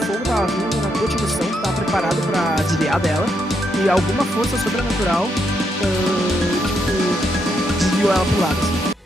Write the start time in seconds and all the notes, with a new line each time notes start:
Already playing: F3 A3 D4 F4 A4 D5 F5 D6, riser
0.02 G6, snare, closed hi-hat
0.13 G6, closed hi-hat
0.24 D2 F3 A3 D4 F4 A4 F5, open hi-hat
0.37 D6, closed hi-hat
0.47 F3 A3 D4 F4 A4 D5 D6, snare, closed hi-hat
0.60 closed hi-hat
0.72 D2, open hi-hat
0.83 closed hi-hat
0.95 F3 A3 D4 A4 D5 D6, snare, closed hi-hat
1.06 D2 D6, closed hi-hat
1.18 D2 F3 A3 D4 A4 D5, open hi-hat
1.30 closed hi-hat
1.41 snare, closed hi-hat
1.53 E6, closed hi-hat
1.64 C2 F3 A3 D4 A4 E5, open hi-hat
1.76 closed hi-hat
1.88 F3 A3 D4 A4 C5 D6, snare, closed hi-hat
1.99 D6, closed hi-hat
2.11 D2 F3 A3 D4 F4 A4 D5, open hi-hat
2.23 closed hi-hat
2.33 G2 G3 B3 D4 G4 B4 D5 G5 D6, snare, closed hi-hat
2.46 D6, closed hi-hat
2.58 G1, snare, open hi-hat
2.69 G6, closed hi-hat
2.81 G3 B3 D4 B4 D5 G6, snare, closed hi-hat
2.92 G1, closed hi-hat, high woodblock
3.04 G1 G3 B3 D4 B4 D5, snare, open hi-hat
3.16 closed hi-hat
3.26 G2 G3 B3 D4 G4 B4 D5 D6, snare, closed hi-hat
3.39 D6, closed hi-hat
3.51 G1, snare, open hi-hat
3.62 G6, closed hi-hat
3.74 G3 B3 D4 B4 D5 G6, snare, closed hi-hat
3.86 closed hi-hat
3.97 G1 G3 B3 D4 B4 D5, snare, open hi-hat, high woodblock
4.09 closed hi-hat
4.19 G2 G3 B3 D4 G4 B4 D5 D6, snare, closed hi-hat
4.32 D6, closed hi-hat
4.44 G1, snare, open hi-hat
4.55 G6, closed hi-hat
4.67 G3 B3 D4 B4 D5 G6, snare, closed hi-hat
4.78 G1, closed hi-hat, high woodblock
4.90 G1 G3 B3 D4 B4 D5, snare, open hi-hat
5.02 closed hi-hat
5.12 G2 G3 B3 D4 G4 B4 D5 D6, snare, closed hi-hat
5.25 D6, closed hi-hat
5.37 G1, snare, open hi-hat
5.48 G6, closed hi-hat
5.60 G3 B3 D4 B4 D5 G6, snare, closed hi-hat
5.72 closed hi-hat
5.83 G1 G3 B3 D4 B4 D5, snare, open hi-hat, high woodblock
5.95 closed hi-hat
6.05 G#2 G#3 B3 D4 G#4 B4 D5 E5 G#5 D6 E6, snare, closed hi-hat
6.18 D6, snare, closed hi-hat
6.30 E1, snare, open hi-hat
6.41 G#6, snare, closed hi-hat
6.52 G#2 G#3 B3 D4 G#4 B4 D5 D6, snare, closed hi-hat
6.65 E1 D6, snare, closed hi-hat, high woodblock
6.76 E1, snare, open hi-hat
6.88 G#6, snare, closed hi-hat
6.98 G#2 G#3 B3 D4 G#4 B4 D5 D6, snare, closed hi-hat
7.11 D6, snare, closed hi-hat
7.23 E1, snare, open hi-hat
7.34 G#6, snare, closed hi-hat
7.45 G#2 G#3 B3 D4 G#4 B4 D5 D6, snare, closed hi-hat
7.58 D6, snare, closed hi-hat
7.69 E1, snare, open hi-hat, high woodblock
7.81 G#6, snare, closed hi-hat
7.91 G#2 G#3 B3 D4 G#4 B4 D5 D6, snare, closed hi-hat
8.04 D6, snare, closed hi-hat
8.15 E1 G#2 G#3 B3 D4 G#4 B4 D5 D6, snare, open hi-hat
8.27 D6, snare, closed hi-hat
8.38 G#2 G#3 B3 D4 G#4 B4 D5 D6, snare, closed hi-hat
8.50 E1 D6, snare, closed hi-hat, high woodblock
8.61 E1 G#2 G#3 B3 D4 G#4 B4 D5 D6, snare, open hi-hat
8.74 D6, snare, closed hi-hat
8.84 G#2 G#3 B3 D4 G#4 B4 D5 D6, snare, closed hi-hat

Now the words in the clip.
fogo tava vindo na tua direção, tu tava preparado pra desviar dela, e alguma força sobrenatural, ah, tipo, desviou ela pro lado, assim.